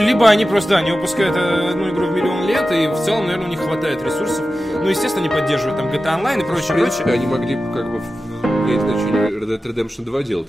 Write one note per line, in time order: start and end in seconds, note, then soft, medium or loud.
0.00 0.15 B3 medium
0.00 0.16 C#4 medium
0.00 0.14 D#4 medium
0.00 0.79 G#4 medium
0.00 0.16 A#4 medium
0.00 0.16 B4 medium
0.00 0.85 D#5 loud
0.12 1.13 D#3 soft
0.12 1.13 C4 soft
0.12 0.82 D#4 soft
0.81 1.16 D#4 soft
0.81 1.25 C5 medium
1.17 1.48 D#3 soft
1.17 1.48 C4 soft
1.17 1.49 D#4 medium
1.27 1.50 D4 medium
1.27 1.49 A#4 medium
1.50 1.95 D#4 medium
1.50 1.94 A#4 medium
1.97 2.20 D4 medium
1.97 2.19 A#4 medium
2.20 2.30 C4 medium
2.20 2.28 G#4 medium
2.55 3.56 A#4 medium
2.55 3.55 D#5 medium
2.91 3.37 D#3 medium
2.91 3.37 A#3 soft
2.91 3.37 F4 medium
3.58 4.03 D#4 medium
3.58 4.06 C5 medium
4.05 4.28 D4 medium
4.05 4.26 A#4 medium
4.28 4.72 D#4 medium
4.28 4.71 A#4 medium
4.73 4.97 D4 medium
4.73 4.98 A#4 medium
4.96 5.31 D#4 medium
4.96 5.33 G#4 medium
5.31 6.33 G4 medium
5.31 6.39 D#5 loud
5.67 6.67 D#3 soft
5.67 6.67 G3 soft
5.67 6.36 D#4 medium
6.35 6.69 D#4 medium
6.35 6.68 C5 medium
6.70 7.71 F4 medium
6.70 7.70 D5 medium
7.05 8.39 A#2 soft
7.05 8.40 F3 soft
7.05 8.40 D4 soft
8.43 8.78 G#2 medium
8.43 9.00 G#2 medium
8.43 9.30 G#2 medium
8.43 8.78 D#3 medium
8.43 9.30 D#3 medium
8.43 8.79 G#3 medium
8.43 9.01 C4 medium
8.43 8.78 C4 medium
8.43 9.01 D#4 medium
8.43 8.77 D#4 medium
8.43 9.01 G#4 medium
8.43 8.76 G#4 medium
8.43 9.02 C5 medium
8.78 9.11 G#3 soft
8.78 9.12 C4 soft
8.78 9.13 D#4 medium
8.78 9.13 G#4 medium
9.12 9.30 G#2 medium
9.12 9.30 G#3 medium
9.12 9.30 C4 medium
9.12 9.30 D#4 medium
9.12 9.30 G#4 medium
9.12 9.30 D#5 medium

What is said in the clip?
либо они просто, да, они выпускают э, одну игру в миллион лет, и в целом, наверное, у них хватает ресурсов. Ну, естественно, они поддерживают там GTA Online и в прочее, принципе, прочее. они могли, как бы, в- я не знаю, что они Red Dead Redemption 2 делают,